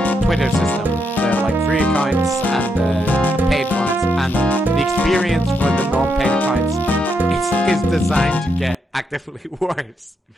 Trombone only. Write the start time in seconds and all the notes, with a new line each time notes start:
Already playing: C4
0.23 A#3
0.39 A#3
0.54 G#3
0.86 A#3
1.35 C#4
1.51 D#4
1.97 C#4
2.13 C4
2.45 A#3
2.79 G#3
2.94 G#3
3.09 C4
3.39 C4
3.88 F4
4.34 D#4
4.67 F4
5.31 A#3
5.47 C#4
5.62 A#3
5.94 C#4
6.41 D#4
6.74 F4
6.91 D#4
7.07 F4
8.67 F3